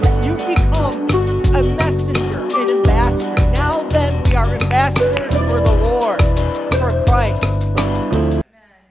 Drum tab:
HH |x-x-x-x-x-x-x-x-|x-x-x-x-x-x-x-x-|x-x-x-x-x-x-x-x-|
SH |xxxxxxxxxxxxxxxx|xxxxxxxxxxxxxxxx|xxxxxxxxxxxxxxxx|
SD |---r--r---r-r---|---r------r-r---|---r--r---r-r---|
BD |o--o----o-------|o--o----o-------|o--o----o-------|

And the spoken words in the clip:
you've become a messenger, an ambassador. Now then, we are ambassadors for the Lord, for Christ.